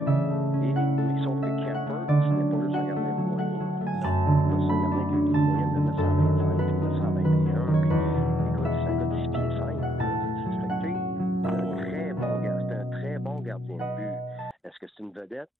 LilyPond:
<<
  \new Staff \with { instrumentName = "Harp" } { \time 3/4 \key d \lydian \tempo 4 = 90 << { <a' cis'' d'' e''>4 fis''4 e''8 fis''8 | d''4 fis''4 fis''8. gis''16 | a''4 b''4 a''4 | \key b \mixolydian a'4 b'4 b'8. cis''16 |
b'4 e''4 e''8. fis''16 | a''4 fis''4 e''4 | dis''2 fis''8. a''16 | } \\ { r2. | r2. | r2. | r2. |
r2. | r2. | r2 <b' dis''>4 | } >> }
  \new Staff \with { instrumentName = "Harp" } { \clef bass \time 3/4 \key d \lydian \tuplet 3/2 { <cis a cis' e'>8 a8 cis'8 e'8 a'8 cis'8 a8 cis'8 a8 } | \tuplet 3/2 { d8 fis8 a8 fis'8 a8 fis8 a8 fis8 a8 } | \tuplet 3/2 { fis,8 d8 fis8 a8 d'8 fis8 d8 fis8 d8 } | \key b \mixolydian \tuplet 3/2 { fis,8 dis8 fis8 b8 dis'8 fis8 dis8 fis8 dis8 } |
\tuplet 3/2 { e,8 b,8 gis8 b8 e'8 gis8 b,8 gis8 b,8 } | \tuplet 3/2 { a,8 a8 fis8 cis'8 fis'8 fis8 ais,8 fis8 <cis' fis'>8 } | <b, fis b fis'>2. | }
>>